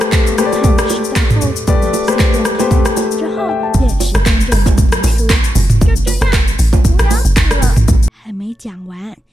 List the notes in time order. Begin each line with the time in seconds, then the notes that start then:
Already playing: A3 G4 B4 C5
0.01 cross-stick, shaker
0.12 kick, clap, high bongo, shaker
0.27 shaker
0.38 A3 G4 B4 C5, cross-stick, shaker
0.45 D5
0.52 low bongo, shaker
0.64 kick, low conga, shaker
0.78 cross-stick, high bongo, shaker
0.90 low bongo, shaker
1.04 shaker
1.16 kick, clap, high bongo, shaker
1.30 mid tom, shaker
1.41 low conga, shaker
1.56 shaker
1.67 A3 G4 B4 D5, kick, low conga, shaker
1.82 shaker
1.93 low bongo, shaker
2.08 A3 G4 B4 C5, cross-stick, shaker
2.19 kick, clap, high bongo, shaker
2.34 shaker
2.45 cross-stick, shaker
2.59 A3 G4 B4 C5, low bongo, shaker
2.71 kick, low conga, shaker
2.85 cross-stick, high bongo, shaker
2.97 low bongo, shaker
3.11 shaker
3.37 E5
3.49 G5
3.63 A5
3.74 F#1, kick, low conga, shaker
3.89 shaker
4.00 open hi-hat, low bongo, shaker
4.14 F#1, cross-stick, shaker
4.26 kick, clap, high bongo, shaker
4.41 shaker
4.52 F#1, cross-stick, open hi-hat, shaker
4.66 kick, low bongo, shaker
4.78 kick, low conga, shaker
4.92 cross-stick, shaker
5.04 A1, open hi-hat, low bongo, shaker
5.18 shaker
5.30 kick, clap, high bongo, shaker
5.44 shaker
5.55 F#1, open hi-hat, low conga, shaker
5.70 mid tom, shaker
5.81 F#1, kick, low conga, shaker
5.96 shaker
6.07 open hi-hat, low bongo, shaker
6.21 F#1, cross-stick, shaker
6.33 kick, clap, high bongo, shaker
6.48 shaker
6.59 A1, open hi-hat, shaker
6.73 kick, low bongo, shaker
6.85 F#1, kick, low conga, shaker
6.99 A1, cross-stick, shaker
7.11 open hi-hat, low bongo, shaker
7.25 F#1, shaker
7.36 F#1, kick, clap, high bongo, shaker
7.51 cross-stick, shaker
7.62 F#1, open hi-hat, low conga, shaker
7.76 A1, mid tom, shaker
7.88 A1, kick, low conga, shaker
8.03 shaker